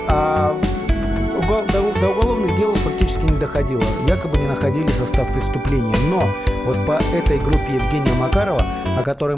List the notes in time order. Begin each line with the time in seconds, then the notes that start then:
0.10 F#1 F#3 A3 C#4 F#4 A4 F#5 C#6, kick, closed hi-hat
0.36 F#2, closed hi-hat
0.63 F#1, snare, closed hi-hat
0.89 F#1 E4, kick, closed hi-hat
1.03 F#1
1.16 F#1, closed hi-hat
1.42 F#1 F#4, closed hi-hat
1.69 F#1 F#4, snare, closed hi-hat
1.95 F#2 B4, closed hi-hat
2.22 F#1 F#3 A3 C#4 F#4 E5, kick, closed hi-hat
2.48 F#2 A4, closed hi-hat
2.75 F#1 F#4, snare, closed hi-hat
3.01 F#1, kick, closed hi-hat
3.15 F#1
3.28 F#1, kick, closed hi-hat
3.55 F#1, closed hi-hat
3.81 F#1 A4, snare, closed hi-hat
4.08 F#2 C#5, kick, closed hi-hat
4.34 G1 G3 B3 D4 G4 B4 G5 D6, kick, closed hi-hat
4.61 G2, closed hi-hat
4.87 G1, snare, closed hi-hat
5.14 G1 G4, kick, closed hi-hat
5.27 G1
5.41 G1, closed hi-hat
5.67 G1, closed hi-hat
5.94 G1 B4, snare, closed hi-hat
6.20 G2 B4, closed hi-hat
6.47 G1 G3 B3 D4 G4 B4, kick, closed hi-hat
6.74 G2, closed hi-hat
7.00 G1 A4, snare, closed hi-hat
7.26 G1, kick, closed hi-hat
7.40 G1
7.53 G1 G4, kick, closed hi-hat
7.79 G1 G4, closed hi-hat
8.06 G1 E4, snare, closed hi-hat
8.32 G2 G4, kick, closed hi-hat
8.59 F#1 F#3 A3 C#4 F#4 A4 F#5 C#6, kick, closed hi-hat
8.86 F#2 E4, closed hi-hat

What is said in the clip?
А до, до уголовных дел фактически не доходило. Якобы не находили состав преступления. Но вот по этой группе Евгения Макарова, о которой